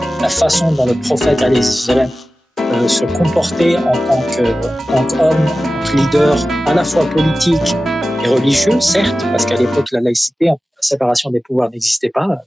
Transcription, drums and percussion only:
0.02 high conga, low agogo, claves, maracas
0.19 high conga, low timbale, low agogo, short guiro, maracas
0.36 high conga, short guiro, maracas
0.53 high conga, low conga, low agogo, long guiro, claves, maracas
0.71 high conga
0.87 high conga, low timbale, low agogo, short guiro, maracas
1.03 high conga, low agogo, short guiro, maracas
1.21 high conga, high timbale, long guiro, claves, maracas
1.38 high conga, high timbale, long guiro, claves, maracas
1.55 high conga, high timbale, long guiro, claves, maracas
1.89 high conga, high timbale, claves, maracas
2.57 high conga, low agogo, long guiro, maracas
2.73 high conga, low agogo, claves
2.90 high conga, low timbale, low agogo, short guiro, maracas
3.08 high conga, short guiro, maracas
3.25 high conga, low conga, low agogo, long guiro, claves, maracas
3.43 high conga, low conga, maracas
3.59 high conga, low timbale, low agogo, short guiro, maracas
3.76 high conga, low agogo, short guiro, maracas
3.93 high conga, low agogo, long guiro, claves, maracas
4.11 high conga, maracas
4.27 high conga, low timbale, low agogo, short guiro, maracas
4.44 high conga, low agogo, short guiro, claves, maracas
4.62 high conga, long guiro, maracas
4.79 high conga, low agogo, maracas
4.96 high conga, low timbale, low agogo, short guiro, claves, maracas
5.13 high conga, short guiro, maracas
5.30 high conga, low agogo, long guiro, maracas
5.47 high conga, low agogo, claves, maracas
5.64 high conga, low timbale, low agogo, short guiro, maracas
5.81 high conga, short guiro, maracas
5.98 high conga, low conga, low agogo, long guiro, claves, maracas
6.15 high conga, low conga, maracas
6.32 high conga, low timbale, low agogo, short guiro, maracas
6.49 high conga, low agogo, short guiro, maracas
6.66 high conga, low agogo, long guiro, claves, maracas
6.84 high conga, maracas
7.00 high conga, low timbale, low agogo, short guiro, maracas
7.17 high conga, low agogo, short guiro, claves, maracas
7.34 high conga, long guiro, maracas
7.51 high conga, low agogo, maracas
7.68 high conga, low timbale, low agogo, short guiro, claves, maracas
7.86 high conga, short guiro, maracas
8.02 low agogo, long guiro, maracas
8.19 high conga, low agogo, claves
8.37 high conga, low timbale, low agogo, short guiro, maracas
8.54 high conga, short guiro, maracas
8.69 high conga, low conga, low agogo, long guiro, claves, maracas
8.89 high conga, low conga
9.04 high conga, low timbale, low agogo, short guiro, maracas
9.21 high conga, low agogo, short guiro, maracas
9.38 low agogo, long guiro, claves, maracas
9.56 high conga, maracas
9.72 high conga, low timbale, low agogo, short guiro, maracas

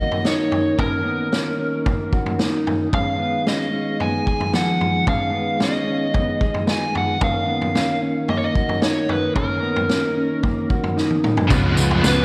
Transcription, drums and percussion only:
0.12 floor tom
0.25 snare
0.52 floor tom
0.79 kick, floor tom
1.33 snare
1.86 kick, floor tom
2.13 kick
2.26 floor tom
2.39 snare
2.67 floor tom
2.93 kick, floor tom
3.47 snare
4.00 floor tom
4.27 kick
4.40 floor tom
4.54 snare
4.81 floor tom
5.07 kick, floor tom
5.60 snare
6.14 kick, floor tom
6.41 kick
6.54 floor tom
6.67 snare
6.95 floor tom
7.21 kick, floor tom
7.62 floor tom
7.75 snare
8.28 floor tom
8.55 kick
8.69 floor tom
8.82 snare
9.09 floor tom
9.36 kick, floor tom
9.76 floor tom
9.89 snare
10.43 kick, floor tom
10.70 kick
10.84 floor tom
10.97 snare
11.10 high tom
11.24 mid tom
11.37 floor tom
11.50 kick, floor tom, tambourine
11.77 tambourine
11.91 floor tom
12.04 snare, tambourine

